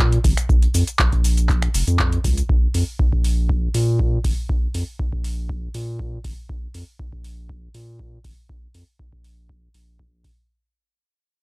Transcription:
Already playing: sub bass A#2
0.12 closed hi-hat
0.24 sub bass G#1, kick, open hi-hat, shaker
0.37 finger snap, closed hi-hat, shaker
0.49 sub bass A#1, kick, shaker
0.62 closed hi-hat
0.74 sub bass F2, open hi-hat, shaker
0.87 closed hi-hat, shaker
0.99 sub bass A#1, kick, clap, shaker
1.12 sub bass A#1, kick, closed hi-hat
1.24 open hi-hat, shaker
1.37 closed hi-hat, shaker
1.49 kick, clap, shaker
1.62 finger snap, closed hi-hat
1.74 sub bass F1, open hi-hat, shaker
1.87 sub bass F2, closed hi-hat, shaker
1.99 kick, clap, shaker
2.12 closed hi-hat
2.24 sub bass C#2, kick, open hi-hat, shaker
2.37 closed hi-hat, shaker
2.49 sub bass A#1, kick
2.74 sub bass F2, open hi-hat
2.99 sub bass A#1, kick
3.13 sub bass A#1, kick
3.24 open hi-hat
3.49 kick
3.74 sub bass A#2, open hi-hat
3.99 kick
4.24 sub bass G#1, kick, open hi-hat
4.49 sub bass A#1, kick
4.74 sub bass F2, open hi-hat
4.99 sub bass A#1, kick
5.13 sub bass A#1, kick
5.24 open hi-hat
5.49 kick
5.74 sub bass A#2, open hi-hat
5.99 kick
6.24 sub bass G#1, kick, open hi-hat
6.49 sub bass A#1, kick
6.74 sub bass F2, open hi-hat
6.99 sub bass A#1, kick
7.13 sub bass A#1, kick
7.24 open hi-hat
7.49 kick
7.74 sub bass A#2, open hi-hat
7.99 kick
8.24 sub bass G#1, kick, open hi-hat
8.49 sub bass A#1, kick
8.74 sub bass F2, open hi-hat
8.99 sub bass A#1, kick
9.13 sub bass A#1, kick
9.24 open hi-hat
9.49 kick
9.74 sub bass A#1, open hi-hat
9.99 kick
10.24 kick, open hi-hat

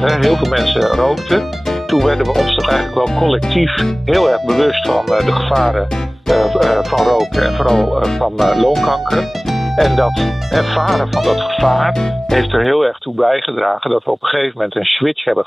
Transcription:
Already playing: upright bass C2
0.09 steel-string acoustic guitar C5
0.22 steel-string acoustic guitar C3 G3 A#3 D#4 G4 D#5
0.45 steel-string acoustic guitar F5
0.57 steel-string acoustic guitar C3 G3 A#3 D#4 G4 D#5
0.81 steel-string acoustic guitar D5
0.92 upright bass D2, steel-string acoustic guitar D3 F3 C4 D4 A4
1.17 steel-string acoustic guitar C5
1.29 steel-string acoustic guitar D3 F3 C4 D4 A4 D#5
1.53 steel-string acoustic guitar F5
1.65 steel-string acoustic guitar D3 F3 C4 D4 A4 D#5
1.89 steel-string acoustic guitar D5
1.99 upright bass G1, steel-string acoustic guitar D3 F3 B3 D4 G4
2.25 steel-string acoustic guitar B4
2.35 steel-string acoustic guitar D3 F3 B3 D4 G4
2.39 steel-string acoustic guitar D5
2.60 steel-string acoustic guitar D5
2.70 steel-string acoustic guitar D3 F3 B3 D4 G4
3.06 upright bass C2, steel-string acoustic guitar C3 G3 A#3 D#4 G4
3.42 steel-string acoustic guitar C3 G3 A#3 D#4 G4
3.77 upright bass B1, steel-string acoustic guitar B2 F#3 A3 D#4 F#4
4.12 upright bass E2, steel-string acoustic guitar E3 B3 D4 G4 E5
4.49 steel-string acoustic guitar E3 B3 D4 G4 E5
4.85 steel-string acoustic guitar E3 B3 D4 G4 B4
5.07 steel-string acoustic guitar C5
5.20 upright bass C2, steel-string acoustic guitar C3 G3 B3 E4 G4
5.55 steel-string acoustic guitar C3 G3 B3 E4 G4
5.91 steel-string acoustic guitar C3 G3 B3 E4 G4
6.26 upright bass A1, steel-string acoustic guitar E3 G3 C4 E4 A4 E5
6.62 steel-string acoustic guitar E3 G3 C4 E4 A4 E5
6.85 steel-string acoustic guitar C5
6.97 steel-string acoustic guitar E3 G3 C4 E4 A4 F#5
7.20 steel-string acoustic guitar E5
7.32 upright bass B1, steel-string acoustic guitar B2 F#3 A3 D#4 F#4 D#5
7.68 steel-string acoustic guitar B2 F#3 A3 D#4 F#4
8.04 steel-string acoustic guitar B2 F#3 A3 D#4 F#4
8.38 upright bass F#1, steel-string acoustic guitar B2 F#3 A3 D#4 F#4 F#5
8.75 steel-string acoustic guitar B2 F#3 A3 D#4 F#4 F#5
9.10 steel-string acoustic guitar B2 F#3 A3 D#4 F#4 D#5
9.35 steel-string acoustic guitar E5
9.45 upright bass C2, steel-string acoustic guitar C3 E3 A3 E4 G4 G5
9.80 upright bass C2, steel-string acoustic guitar C3 E3 A3 E4 G4 G5
10.16 upright bass B1, steel-string acoustic guitar C3 E3 A3 E4 G4 D5
10.41 steel-string acoustic guitar E5
10.52 upright bass A1, steel-string acoustic guitar E3 G3 C4 E4 A4 D5
10.88 steel-string acoustic guitar E3 G3 C4 E4 A4
10.92 steel-string acoustic guitar D5
11.13 steel-string acoustic guitar E5
11.23 steel-string acoustic guitar E3 G3 C4 E4 A4
11.58 upright bass B1, steel-string acoustic guitar B2 E3 A3 E4 F#4
11.95 steel-string acoustic guitar B2 E3 A3 E4 F#4
12.29 upright bass G1, steel-string acoustic guitar D3 F3 B3 D4 G4

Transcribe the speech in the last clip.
Hè. Heel veel mensen rookten toen werden we ons toch eigenlijk wel collectief heel erg bewust van uh, de gevaren uh, van roken en vooral van longkanker. En dat ervaren van dat gevaar heeft er heel erg toe bijgedragen dat we op een gegeven moment een switch hebben